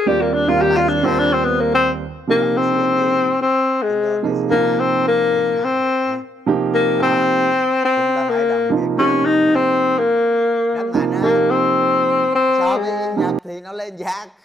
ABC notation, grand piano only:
X:1
M:4/4
L:1/16
Q:1/4=107
K:Eb
V:1 name="Grand piano"
[E,,G,CFBd]3 [E,,G,CFBf]4 [E,,G,CFBc]6- [E,,G,CFBc] z2 | [K:Ab] [C,F,B,EG]6- [C,F,B,EG] z6 z [C,F,B,EA]2 | [C,F,B,EF]6- [C,F,B,EF] z6 z [C,F,B,EG]2- | [C,F,B,EG]4- [C,F,B,EG] z8 z [C,F,B,EF]2 |
[C,F,B,EG]6- [C,F,B,EG] z6 z [C,F,B,EF]2 | [C,F,B,EG]6- [C,F,B,EG] z6 z [C,F,B,EG]2 |]